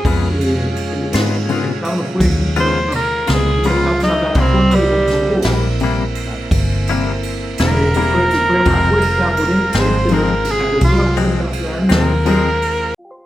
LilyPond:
<<
  \new Staff \with { instrumentName = "Tenor saxophone" } { \time 12/8 \key f \minor \tempo 4. = 56 aes'8 r2. c''8 bes'8 aes'8 f'8 ees'8 | c'8 g4 r2. bes'4.~ | bes'4. c''8 bes'8 aes'8 f'8 r4 bes'4. | }
  \new Staff \with { instrumentName = "Tonewheel organ" } { \time 12/8 \key f \minor <aes des' f'>1. | <des f' b'>8 <bes c' e'>1~ <bes c' e'>4. | <aes c' f'>1. | }
  \new Staff \with { instrumentName = "Clean electric guitar" } { \clef bass \time 12/8 \key f \minor <des aes ces' f'>8 r4 <aes ces' f'>8 <des aes ces' f'>8 r4 <des aes ces' f'>8 r8 <aes ces' f'>8 <des aes ces' f'>8 r8 | <c g bes e'>8 r4 <g bes e'>8 <c g bes e'>8 r4 <c g bes e'>8 r8 <g bes e'>8 <c g bes e'>8 r8 | <f, f aes c'>8 r4 <f aes c'>8 <f, f aes c'>8 r4 <f, f aes c'>8 r8 <f aes c'>8 <f, f aes c'>8 r8 | }
  \new Staff \with { instrumentName = "Fingered electric bass" } { \clef bass \time 12/8 \key f \minor f,4. aes,4. ees,4. des,4. | c,4. bes,,4. g,,4. e,,4. | f,,4. aes,,4. c,4. ees,4. | }
  \new DrumStaff \with { instrumentName = "Drums" } \drummode { \time 12/8 <bd cymr>8 cymr8 cymr8 <cymr sn>8 cymr8 cymr8 <bd cymr>8 cymr8 cymr8 <cymr sn>8 cymr8 <cymr sn>8 | <bd cymr>8 cymr8 <cymr sn>8 <cymr sn>8 cymr8 cymr8 <bd cymr>8 cymr8 cymr8 <cymr sn>8 cymr8 <cymr sn>8 | <bd cymr>8 cymr8 cymr8 <cymr sn>8 cymr8 cymr8 <bd cymr>8 cymr8 cymr8 <cymr sn>8 cymr8 cymr8 | }
>>